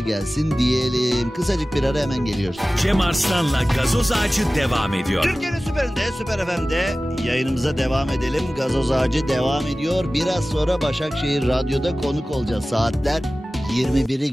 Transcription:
Already playing: G#3 E4 F#4 D5
0.06 E4
0.21 G#1 F#4, closed hi-hat
0.36 G#1
0.51 G#3 E4 F#4 C#5, kick, closed hi-hat
0.66 G#1, mid tom
0.81 G#1 F#4, closed hi-hat
0.97 G#4, mid tom
1.11 G#1 E4 B4, snare, closed hi-hat
1.42 G#1 E4, kick, closed hi-hat
1.57 G#4
1.72 G#1 G#3 E4 F#4 B4, kick, closed hi-hat
1.87 G#4
2.02 G#1 E4, closed hi-hat
2.18 G#1 G#4
2.33 G#1 F#4, snare, closed hi-hat
2.48 E4
2.63 G#1 F#4, kick, closed hi-hat
2.78 G#1
2.93 G#3 E4 F#4, kick, snare, closed hi-hat
3.09 G#1
3.24 G#1 F#4 B4, snare, closed hi-hat
3.39 G#4
3.54 G#1 E4 B4 E5, snare, closed hi-hat
3.69 snare
3.84 G#1 E4 C#5 G#5, snare, closed hi-hat
3.99 G#4, snare
4.15 E1 B2 E3 G#3 B3 E4 G#4 B4, kick, closed hi-hat, crash
4.30 G#4
4.45 E1 B3 E4 F#4 G#4, closed hi-hat
4.60 E1 E4 A4
4.75 E1 D4 B4, snare, closed hi-hat
5.06 E1 C#4 G#4, closed hi-hat
5.21 E1 B3, mid tom
5.36 C#4, closed hi-hat
5.51 E1 D4, mid tom
5.66 E1 D4 G#4, kick, closed hi-hat
5.81 E4
5.96 E1 F#4 B4, snare, closed hi-hat
6.27 E1 E4, closed hi-hat
6.57 E1 B2 G#3 B3 E4 G#4 E5, kick, closed hi-hat
6.72 G#4
6.87 E1 B3 E4 F#4 B4, closed hi-hat
7.03 E1 E4
7.18 E1 D4, snare, closed hi-hat
7.48 E1 C#4, closed hi-hat
7.63 E1 B3, mid tom
7.78 C#4, kick, closed hi-hat
7.93 E1 D4, mid tom
8.08 E1 D4 B4, kick, closed hi-hat
8.24 E4
8.39 E1 F#4, snare, closed hi-hat
8.69 A1 A3 C#4 E4 A4 B4, kick, closed hi-hat
9.00 E4, kick, closed hi-hat
9.15 G#4
9.30 A1 C#4 E4 F#4 A4 C#5, closed hi-hat
9.45 A1 E4
9.60 A1 D4, snare, closed hi-hat
9.90 A1 C#4, closed hi-hat
10.05 A1 B3, mid tom
10.20 C#4 B4, closed hi-hat
10.36 A1 D4, mid tom
10.51 A1 D4, kick, closed hi-hat
10.66 E4
10.81 A1 F#4 C#5, snare, closed hi-hat
11.11 A1 E4 F#5, closed hi-hat
11.42 C#2 F#3 G#3 C#4 F#4 G#4, kick, closed hi-hat
11.57 G#4
11.72 C#2 C#4 F#4 G#4, closed hi-hat
11.87 C#2 E4
12.02 C#2 D4, snare, closed hi-hat
12.33 C#2 C#4, closed hi-hat
12.48 C#2 B3
12.63 C#4, closed hi-hat
12.78 C#2 D4, mid tom
12.93 C#2 D4, kick, closed hi-hat, mid tom
13.09 E4
13.24 C#2 F#4 F#5, snare, closed hi-hat
13.44 A5
13.54 C#2 E4, snare, closed hi-hat
13.64 B5
13.69 snare
13.84 F#1 C#3 F#3 A3 C#4 F#4 A4, kick, closed hi-hat, crash
14.00 A4

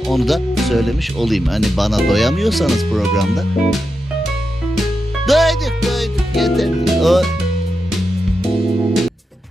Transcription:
Already playing: F#4
0.02 C2, ride
0.57 F#3 B3 C4, snare, hi-hat pedal, ride
0.93 kick
1.08 C#2, ride
1.46 kick
1.60 B1, snare, hi-hat pedal, ride
1.97 B3 E4 F4 G#4 C5, ride
2.14 E2
2.18 C#5
2.51 E4, snare
2.67 F2, snare, hi-hat pedal, ride
2.71 G#4
3.04 B4, ride
3.19 F#2, ride
3.24 A#4
3.56 A#3 C#4 E4 A4
3.71 C#2, snare, hi-hat pedal, ride
4.11 D#5
4.25 A#1 C#5, ride
4.62 E4
4.76 A1, snare, hi-hat pedal, ride
4.80 G#4
5.15 C#5
5.29 G#1, ride
5.33 B4
5.67 A#4
5.81 C2, snare, hi-hat pedal, ride
5.86 G#4
6.18 F#4, kick, ride
6.33 C#2 B3 E4 F4 G#4, ride
6.38 F4
6.55 G#4
6.72 B4
6.86 E2 E5, snare, hi-hat pedal, ride
7.05 snare
7.22 C#5, snare, ride
7.39 F2 B4, ride
7.92 F#2, snare, hi-hat pedal, ride
8.28 kick
8.44 G#2 B3 E4 F4 G#4, ride
8.96 B2, snare, hi-hat pedal, ride

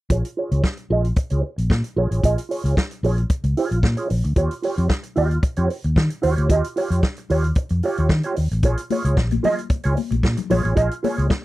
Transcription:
0.10 A#1 F4 G#4 C#5, kick, closed hi-hat
0.24 muted clean electric guitar stroke, closed hi-hat
0.37 F4 G#4 C#5
0.51 C#2 F4 G#4 C#5, closed hi-hat
0.64 kick, snare
0.77 muted clean electric guitar stroke, closed hi-hat
0.90 A#1 F4 G#4 D#5
1.04 muted clean electric guitar stroke, closed hi-hat
1.16 muted clean electric guitar stroke, kick, closed hi-hat
1.30 C#2 F4 G#4 C#5, closed hi-hat
1.43 muted clean electric guitar stroke
1.56 A#1, muted clean electric guitar stroke, closed hi-hat
1.70 A#2, muted clean electric guitar stroke, kick, snare
1.84 muted clean electric guitar stroke, closed hi-hat
1.96 A#1 F4 G#4 C#5
2.10 A1 F4 G#4 C#5, closed hi-hat
2.23 A#1 F4 G#4 D#5, kick, closed hi-hat
2.37 muted clean electric guitar stroke, closed hi-hat
2.49 F4 G#4 C#5, open hi-hat
2.63 C#2 F4 G#4 C#5, closed hi-hat
2.77 muted clean electric guitar stroke, kick, snare
2.91 muted clean electric guitar stroke, closed hi-hat
3.03 A#1 F4 G#4 C#5, open hi-hat
3.18 muted clean electric guitar stroke, closed hi-hat
3.30 kick, closed hi-hat
3.44 C#2, muted clean electric guitar stroke, closed hi-hat
3.57 F4 G#4 C#5, open hi-hat
3.71 A#1, muted clean electric guitar stroke, closed hi-hat
3.83 A#2, muted clean electric guitar stroke, kick, snare
3.97 F4 G#4 C#5, closed hi-hat
4.10 A#1, muted clean electric guitar stroke, open hi-hat
4.24 D2, muted clean electric guitar stroke, closed hi-hat
4.36 D#2 F4 G4 C#5, kick, closed hi-hat
4.51 muted clean electric guitar stroke, closed hi-hat
4.62 F4 G4 C#5, open hi-hat
4.77 F2 F4 G4 C#5, closed hi-hat
4.89 muted clean electric guitar stroke, kick, snare
5.03 muted clean electric guitar stroke, closed hi-hat
5.16 D#2 F4 G4 D#5, open hi-hat
5.30 muted clean electric guitar stroke, closed hi-hat
5.43 muted clean electric guitar stroke, kick, closed hi-hat
5.56 F2 F4 G4 C#5, closed hi-hat
5.70 muted clean electric guitar stroke, open hi-hat
5.84 D#2, muted clean electric guitar stroke, closed hi-hat
5.96 D#3, muted clean electric guitar stroke, kick, snare
6.10 muted clean electric guitar stroke, closed hi-hat
6.22 D#2 F4 G4 C#5, open hi-hat
6.36 D2 F4 G4 C#5, closed hi-hat
6.49 D#2 F4 G4 D#5, kick, closed hi-hat
6.64 muted clean electric guitar stroke, closed hi-hat
6.76 F4 G4 C#5, open hi-hat
6.90 F2 F4 G4 C#5, closed hi-hat
7.03 muted clean electric guitar stroke, kick, snare
7.16 muted clean electric guitar stroke, closed hi-hat
7.30 D#2 F4 G4 C#5, open hi-hat
7.44 muted clean electric guitar stroke, closed hi-hat
7.55 muted clean electric guitar stroke, kick, closed hi-hat
7.69 F2, muted clean electric guitar stroke, closed hi-hat
7.83 F4 G4 C#5, open hi-hat
7.97 D#2 F4 G4 C#5, closed hi-hat
8.09 D#3, muted clean electric guitar stroke, kick, snare
8.23 F4 G4 C#5, closed hi-hat
8.36 D#2, muted clean electric guitar stroke, open hi-hat
8.51 A1, muted clean electric guitar stroke, closed hi-hat
8.63 A#1 F4 G#4 C#5, kick, closed hi-hat, muted conga
8.77 muted clean electric guitar stroke, closed hi-hat
8.90 F4 G#4 C#5, open hi-hat, high conga
9.05 C#2 F4 G#4 C#5, closed hi-hat
9.17 A#1, muted clean electric guitar stroke, kick, snare, muted conga
9.31 muted clean electric guitar stroke, closed hi-hat, high conga
9.43 F4 G#4 D#5, open hi-hat, muted conga, high conga, low conga
9.57 muted clean electric guitar stroke, closed hi-hat
9.70 muted clean electric guitar stroke, kick, closed hi-hat, muted conga
9.83 C#2 F4 G#4 C#5, closed hi-hat
9.96 muted clean electric guitar stroke, open hi-hat, high conga
10.11 A#1, muted clean electric guitar stroke, closed hi-hat, high conga
10.23 A#2, muted clean electric guitar stroke, kick, snare
10.37 muted clean electric guitar stroke, closed hi-hat, low conga
10.50 A#1 F4 G#4 C#5, open hi-hat, muted conga, high conga, low conga
10.63 A1 F4 G#4 C#5, closed hi-hat
10.76 A#1 F4 G#4 D#5, kick, closed hi-hat
10.90 muted clean electric guitar stroke, closed hi-hat
11.03 F4 G#4 C#5, open hi-hat, muted conga, high conga
11.17 C#2 F4 G#4 C#5, closed hi-hat
11.29 muted clean electric guitar stroke, kick, snare, muted conga

